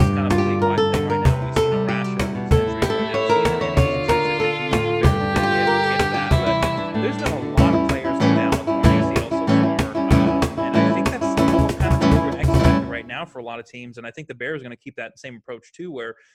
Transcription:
Already playing: D3
0.00 G2 G4
0.30 F4, cajon slap
0.38 G4
0.46 D3, cajon slap
0.62 A#4, cajon slap
0.78 A4, cajon slap
0.94 D3, cajon slap
1.10 A#4
1.25 C3 B4, cajon bass
1.42 E4
1.56 A4, cajon slap
1.72 G3, cajon slap
1.88 G4
2.04 F#4
2.19 C3 E4, cajon slap
2.35 B2
2.51 A2 E4 A4, cajon bass
2.68 E4
2.82 G4, cajon slap
2.90 A4
2.99 A3
3.14 C#5, cajon slap
3.29 A#4, cajon slap
3.45 E2, cajon slap
3.61 C#5
3.77 D3 F4 C#5, cajon bass
4.08 A#4, cajon slap
4.25 D4, cajon slap
4.40 A4, cajon slap
4.57 cajon slap
4.71 A2 F4, cajon slap
5.03 G2 G4, cajon bass
5.21 D4
5.36 F4, cajon slap
5.43 G4
5.51 D3, cajon slap
5.67 A#4
5.83 A4, cajon slap
5.99 D3, cajon slap
6.14 G4
6.31 C3 E3 G3 E4, cajon bass
6.38 F#4
6.46 E4
6.63 cajon slap
6.77 E3 D4, cajon slap
6.94 A2 A3 D4, cajon slap
7.10 G3, cajon slap
7.18 A3
7.26 A3, cajon slap
7.42 D3
7.57 A2 E3 G3 C#4 E4, cajon bass
7.73 G3 C#4 E4
7.89 muted nylon-string guitar stroke, cajon slap
8.04 G3 C#4 E4, cajon slap
8.20 A2 E3 G3 C#4 E4, cajon slap
8.36 G3 C#4 E4, cajon slap
8.52 muted nylon-string guitar stroke, cajon slap
8.67 G3 C#4 E4
8.83 A2 E3 G3 C#4 E4, cajon bass
8.99 G3 C#4 E4
9.16 muted nylon-string guitar stroke, cajon slap
9.31 G3 C#4 E4, cajon slap
9.47 A2 E3 G3 C#4 E4
9.63 G3 C#4 E4
9.78 muted nylon-string guitar stroke, cajon slap
9.95 G3 C#4 E4
10.10 A2 E3 G3 C#4 E4, cajon bass
10.26 G3 C#4 E4
10.42 muted nylon-string guitar stroke, cajon slap
10.57 G3 C#4 E4, cajon slap
10.74 A2 E3 G3 C#4 E4
10.90 G3 C#4 E4, cajon slap
11.05 muted nylon-string guitar stroke, cajon slap
11.21 G3 C#4 E4
11.37 A2 E3 G3 C#4 E4, cajon slap
11.48 cajon slap
11.53 G3 C#4 E4
11.59 cajon bass
11.69 muted nylon-string guitar stroke, cajon slap
11.80 E4, cajon bass
11.85 G3 C#4
11.91 cajon bass
12.01 A2 E3 G3 C#4 E4
12.12 cajon bass
12.16 G3 C#4 E4
12.32 muted nylon-string guitar stroke
12.43 cajon bass
12.48 G3 C#4 E4
12.54 E3 G3 C#4 E4, cajon bass
12.59 E3 G3 C#4 E4
12.63 A2 E3 G3 C#4 E4, cajon bass

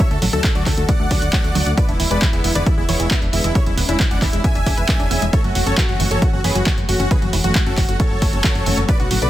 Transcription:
0.00 D3 F#3 A3 F#4
0.11 D2 A3 A4, closed hi-hat
0.22 A1 F#3, open hi-hat
0.33 D2 D3 F#3 A3 F#4 A4, closed hi-hat
0.44 D4 A4, kick, clap, closed hi-hat
0.55 D2 D3 F#3 A3 F#4 D5, closed hi-hat
0.66 D2 F#3 A4, kick, clap, open hi-hat
0.77 D2 D3 F#3 A3 F#4 A4, closed hi-hat
0.89 F#3 D5 F#5, kick, closed hi-hat
1.00 D2 A3
1.11 D2 D3 F#3 A3 D4 F#4, kick, open hi-hat
1.22 D2 F#4, closed hi-hat
1.33 D3 F#3 A3 F#4, kick, clap, closed hi-hat
1.44 D2 A3, closed hi-hat
1.55 D2 D3 F#3 A3 F#4, open hi-hat
1.66 D2 A3, closed hi-hat
1.77 D3 G#3 B3 E4 B4 D5, kick, closed hi-hat
1.88 E1 D4 E4, closed hi-hat
2.00 D1 E3 E4, open hi-hat
2.11 E1 D3 G#3 B3 E4 B4 D5, closed hi-hat
2.22 E3 E4, kick, clap, closed hi-hat
2.33 E1 D3 G#3 B3 E4, closed hi-hat
2.44 E1 B3 E4, open hi-hat
2.55 E1 D3 G#3 B3 D4 E4 B4 D5, closed hi-hat
2.66 E3 E4, kick, closed hi-hat
2.77 E1 G#3 E4
2.89 E1 D3 E3 G#3 B3 E4 C#5, open hi-hat
3.00 E1 G#3 E4, closed hi-hat
3.11 D3 G#3 B3 E4, kick, clap, closed hi-hat
3.22 E1 D4, closed hi-hat
3.33 E1 D3 E3 G#3 B3 E4, open hi-hat
3.44 E1 G#3 E4, closed hi-hat
3.55 D3 E3 G#3 C#4 E4 C#5, kick, closed hi-hat
3.66 E1 G#3 E4, closed hi-hat
3.77 D1 B3, open hi-hat
3.88 E1 D3 G#3 C#4 D4 E4, closed hi-hat
4.00 E3, kick, clap, closed hi-hat
4.11 E1 D3 G#3 C#4 E4 D5 F#5, closed hi-hat
4.22 E1 E3 E4, kick, clap, open hi-hat
4.33 E1 D3 G#3 C#4 E4, closed hi-hat
4.44 B3 E5 G#5, kick, closed hi-hat
4.55 E1 D4, closed hi-hat
4.66 E1 D3 G#3 C#4 D4 E4, kick, open hi-hat
4.77 E1 B4, closed hi-hat
4.88 D3 E3 G#3 C#4 E4, kick, clap, closed hi-hat
5.00 E1 D4, closed hi-hat
5.11 E1 D3 G#3 B3 C#4 E4, open hi-hat
5.22 E1 G#3, closed hi-hat
5.33 E3 A3 C#4 F#4 A4 C#5, kick, closed hi-hat
5.44 F#1 F#3 F#4, closed hi-hat
5.55 E1 A3 F#4, open hi-hat
5.66 F#1 E3 A3 C#4 F#4 A4 C#5, closed hi-hat
5.78 E3 F#4, kick, clap, closed hi-hat
5.89 F#1 E3 F#3 A3 C#4 F#4, closed hi-hat
6.00 F#1 E3 F#4, open hi-hat
6.11 F#1 E3 F#3 A3 C#4 F#4 A4 C#5, closed hi-hat
6.22 A3 F#4, kick, closed hi-hat
6.33 F#1 C#4 F#4
6.44 F#1 E3 A3 C#4 F#4 G#4 B4, open hi-hat
6.55 F#1 F#3 F#4, closed hi-hat
6.66 E3 A3 C#4 F#4, kick, clap, closed hi-hat
6.78 F#1 F#3, closed hi-hat
6.89 F#1 E3 A3 C#4 F#4, open hi-hat
7.00 F#1 C#4 F#4, closed hi-hat
7.11 E3 A3 C#4 F#4 G#4 B4, kick, closed hi-hat
7.22 F#1 F#3 F#4, closed hi-hat
7.33 E1 E3, open hi-hat
7.44 F#1 E3 F#3 A3 C#4 F#4, closed hi-hat
7.55 A3 F#4, kick, clap, closed hi-hat
7.66 F#1 E3 A3 C#4 F#4 A4, closed hi-hat
7.77 F#1 E3 F#4, kick, clap, open hi-hat
7.89 F#1 E3 F#3 A3 C#4 F#4, closed hi-hat
8.00 E3 A4 C#5, kick, closed hi-hat
8.11 F#1 F#3
8.22 F#1 E3 A3 C#4 F#4, kick, open hi-hat
8.33 F#1 C#4, closed hi-hat
8.44 E3 A3 C#4 F#4, kick, clap, closed hi-hat
8.55 F#1 F#3, closed hi-hat
8.66 F#1 E3 A3 C#4 F#4, open hi-hat
8.77 F#1 F#3, closed hi-hat
8.88 D3 A3 B3 F#4 B4 D5, kick, closed hi-hat
9.00 B1 D4 F#4, closed hi-hat
9.11 A1 F#3 F#4, open hi-hat
9.22 B1 D3 A3 B3 F#4 B4 D5, closed hi-hat

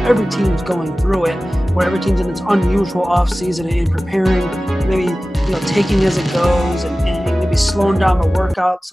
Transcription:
Already playing: C#3 F#3 B3 D#4 E4 F#4
0.05 shaker
0.16 cross-stick, high conga, shaker
0.31 C#3 F#3 B3 D#4 E4 A#4, shaker
0.44 kick, low conga, shaker
0.59 high conga, shaker
0.71 cross-stick, shaker
0.86 high conga, shaker
0.98 kick, shaker
1.13 cross-stick, shaker
1.25 C#3 F#3 B3 D#4 E4 F#4, high conga, shaker
1.41 high conga, shaker
1.53 kick, low conga, shaker
1.68 mid tom, high conga, shaker
1.80 F#3 B3 C#4 D#4 A#4, high conga, shaker
1.95 shaker
2.08 kick, shaker
2.23 shaker
2.35 high conga, shaker
2.49 F#3 B3 C#4 D#4 A#4, shaker
2.62 kick, low conga, shaker
2.77 high conga, shaker
2.90 shaker
3.04 high conga, shaker
3.16 kick, shaker
3.31 cross-stick, shaker
3.44 high conga, shaker
3.59 high conga, shaker
3.71 kick, low conga, shaker
3.86 mid tom, high conga, shaker
3.98 cross-stick, high conga, shaker
4.13 shaker
4.25 F#3 B3 C#4 D#4 C#5, kick, shaker
4.41 shaker
4.52 cross-stick, high conga, shaker
4.67 F#3 B3 C#4 D4 G#4, mid tom, shaker
4.75 D#4
4.80 kick, low conga, shaker
4.95 high conga, shaker
5.07 B5, cross-stick, shaker
5.22 high conga, shaker
5.35 A#5, kick, snare, shaker
5.44 snare
5.49 snare, shaker
5.62 F#3 B3 C#4 D4 A#4 G#5, snare, high conga, shaker
5.69 D#4, snare
5.77 snare, high conga, shaker
5.89 C#5 F#5, kick, snare, low conga, shaker
5.99 snare
6.04 D#5 A#5, snare, high conga, shaker
6.17 D#5, snare, high conga, shaker
6.26 snare
6.31 C#5 F#5, snare, shaker
6.43 C#2 F#3 B3 C#4 E4 G#4 F#5, kick, crash, low conga, shaker
6.59 shaker
6.72 E5, high conga, shaker
6.86 shaker
6.99 kick, low conga, shaker
7.13 high conga, shaker
7.25 D#2 F#3 B3 D#4 E4 B4 D#5, shaker
7.41 high conga, shaker
7.53 E2, kick, shaker
7.68 cross-stick, shaker
7.80 F#3 B3 D#4 E4 G4, high conga, shaker
7.88 G#4
7.96 D#2, high conga, shaker
8.08 C#2 C#5, kick, low conga, shaker
8.22 mid tom, high conga, shaker
8.35 B1, cross-stick, high conga, shaker
8.50 B1, shaker

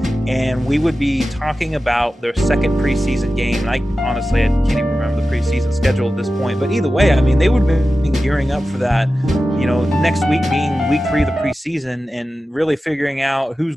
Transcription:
Already playing: F#3 A3 C4 D4
0.03 A1, brush sweep, snare
1.20 brush sweep, snare, hi-hat pedal
1.99 muted upright bass stroke
2.37 G1 F3 G3 A#3, brush sweep, snare
2.42 D4
3.52 brush sweep, snare, hi-hat pedal
3.90 A1
3.98 F5
4.30 F1 A#3 C4 D4
4.68 D2, brush sweep, snare
4.75 D5
5.46 A#4
5.83 G2 A4, brush sweep, snare, hi-hat pedal
6.23 G4
6.61 F4
6.98 C2 D#3 G3 A#3, brush sweep
7.02 D4
8.14 brush sweep, snare, hi-hat pedal
8.51 G2
8.90 C3
9.24 D#3 G3
9.28 F2 A3, brush sweep, snare
9.34 D4
9.91 A5
10.22 F#5
10.43 brush sweep, snare, hi-hat pedal
10.51 G5
10.79 F5
11.05 E5
11.19 F2
11.36 D#5

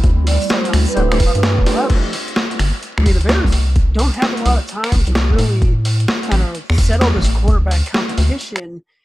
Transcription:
Already playing: C4 E4
0.04 D2 G3 A3, kick, closed hi-hat
0.27 D5, open hi-hat
0.42 closed hi-hat
0.50 C5, snare
0.65 closed hi-hat
0.73 D2, finger snap, open hi-hat
0.88 B4, closed hi-hat
0.97 D1 A3 D4 E4 G4 C5, closed hi-hat
1.12 A3 D4 E4 G4 C5, finger snap, open hi-hat
1.20 kick, open hi-hat
1.35 G2, closed hi-hat
1.43 snare, closed hi-hat
1.58 D1, kick
1.66 A3 D4 F4 G4 C5, snare, open hi-hat
1.90 kick, closed hi-hat, crash
2.13 open hi-hat
2.28 closed hi-hat
2.36 snare
2.51 closed hi-hat
2.59 G1, finger snap, open hi-hat
2.83 closed hi-hat
2.98 D2, finger snap
3.06 kick, open hi-hat
3.21 closed hi-hat
3.29 snare, closed hi-hat
3.44 C2, kick
3.52 open hi-hat
3.76 kick, closed hi-hat
3.99 open hi-hat
4.14 closed hi-hat
4.22 snare
4.37 closed hi-hat
4.45 C2, open hi-hat
4.69 closed hi-hat
4.84 finger snap, open hi-hat
4.92 C2, kick, open hi-hat
5.07 C2, closed hi-hat
5.15 snare, closed hi-hat
5.30 kick
5.38 A2, open hi-hat
5.62 kick, closed hi-hat
5.85 open hi-hat
6.00 closed hi-hat
6.08 snare
6.23 closed hi-hat
6.31 A1, finger snap, open hi-hat
6.55 closed hi-hat
6.70 E2, finger snap
6.78 kick, open hi-hat
6.93 closed hi-hat
7.01 snare, closed hi-hat
7.16 A1, kick
7.24 open hi-hat
7.48 D2, kick, closed hi-hat
7.71 open hi-hat
7.86 closed hi-hat
7.94 snare
8.09 closed hi-hat
8.18 D2, open hi-hat
8.41 closed hi-hat
8.56 finger snap, open hi-hat

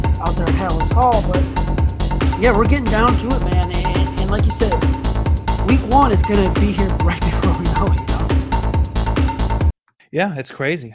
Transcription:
0.04 kick, closed hi-hat, high woodblock
0.15 closed hi-hat
0.26 F#1, open hi-hat, high woodblock
0.37 F#1, closed hi-hat
0.48 kick, snare, closed hi-hat
0.59 closed hi-hat, high woodblock
0.69 F#1, open hi-hat
0.80 E1, closed hi-hat, high woodblock
0.91 kick, closed hi-hat
1.02 closed hi-hat, high woodblock
1.13 F#1, snare, open hi-hat
1.24 F#1, closed hi-hat
1.35 kick, snare, closed hi-hat, high woodblock
1.46 closed hi-hat
1.56 F#1, open hi-hat, high woodblock
1.67 F#1, closed hi-hat
1.78 kick, closed hi-hat, high woodblock
1.89 closed hi-hat
2.00 F#1, open hi-hat
2.11 F#1, closed hi-hat, high woodblock
2.22 kick, snare, closed hi-hat
2.33 closed hi-hat, high woodblock
2.43 F#1, open hi-hat
2.54 F#1, closed hi-hat, high woodblock
2.65 kick, closed hi-hat
2.76 closed hi-hat
2.87 F#1, snare, open hi-hat, high woodblock
2.98 F#1, closed hi-hat
3.09 kick, snare, closed hi-hat, high woodblock
3.19 closed hi-hat
3.30 F#1, open hi-hat, high woodblock
3.41 F#1, closed hi-hat
3.52 kick, closed hi-hat
3.63 closed hi-hat, high woodblock
3.74 F#1, open hi-hat
3.85 F#1, closed hi-hat, high woodblock
3.96 kick, snare, closed hi-hat
4.06 closed hi-hat, high woodblock
4.17 F#1, open hi-hat
4.28 E1, closed hi-hat
4.39 kick, closed hi-hat
4.50 closed hi-hat, high woodblock
4.61 A1, snare, open hi-hat
4.72 A1, closed hi-hat, high woodblock
4.83 kick, snare, closed hi-hat
4.93 closed hi-hat, high woodblock
5.04 A1, open hi-hat
5.15 A1, closed hi-hat
5.26 kick, closed hi-hat, high woodblock
5.37 closed hi-hat
5.48 A1, open hi-hat, high woodblock
5.59 A1, closed hi-hat
5.69 kick, snare, closed hi-hat, high woodblock
5.80 closed hi-hat
5.91 A1, open hi-hat
6.02 A1, closed hi-hat, high woodblock
6.13 kick, closed hi-hat
6.24 closed hi-hat, high woodblock
6.35 A1, snare, open hi-hat
6.46 A1, closed hi-hat, high woodblock
6.56 kick, snare, closed hi-hat
6.67 closed hi-hat
6.78 A1, open hi-hat, high woodblock
6.89 A1, closed hi-hat
7.00 kick, closed hi-hat, high woodblock
7.11 closed hi-hat
7.22 A1, open hi-hat, high woodblock
7.33 A1, closed hi-hat
7.43 kick, snare, closed hi-hat
7.54 closed hi-hat, high woodblock
7.65 A1, open hi-hat
7.76 E1, closed hi-hat, high woodblock
7.87 kick, closed hi-hat
7.98 closed hi-hat, high woodblock
8.09 A1, snare, open hi-hat
8.19 A1, closed hi-hat
8.30 kick, snare, closed hi-hat, high woodblock
8.41 closed hi-hat
8.52 A1, open hi-hat, high woodblock
8.63 A1, closed hi-hat
8.74 kick, closed hi-hat, high woodblock
8.85 closed hi-hat
8.96 A1, open hi-hat
9.06 A1, closed hi-hat, high woodblock
9.17 kick, snare, closed hi-hat
9.28 closed hi-hat, high woodblock
9.39 A1, open hi-hat
9.50 A1, closed hi-hat, high woodblock
9.61 kick, closed hi-hat

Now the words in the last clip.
out there at Halas Hall. But yeah, we're getting down to it, man. And, and like you said, week one is going to be here right before we know it, you know? Yeah, it's crazy.